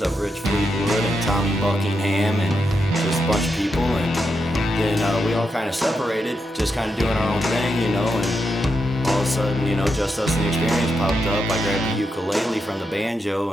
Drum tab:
CC |----------------|x---x---x---x---|x---x---x---x---|x---x---x---x---|
HH |o-o-o-o---------|----------------|----------------|----------------|
SD |----o---------o-|----o-------o---|----o--o----o---|----o-------o---|
T1 |------------o---|----------------|----------------|----------------|
FT |---------------o|----------------|----------------|----------------|
BD |o-o---o------o--|o-o---o---------|o-o-------o-----|o-o---o---------|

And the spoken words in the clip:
of Rich Fleetwood and Tommy Buckingham and just a bunch of people. And then uh, we all kind of separated, just kind of doing our own thing, you know. And all of a sudden, you know, Justus and the experience popped up. I grabbed the ukulele from the banjo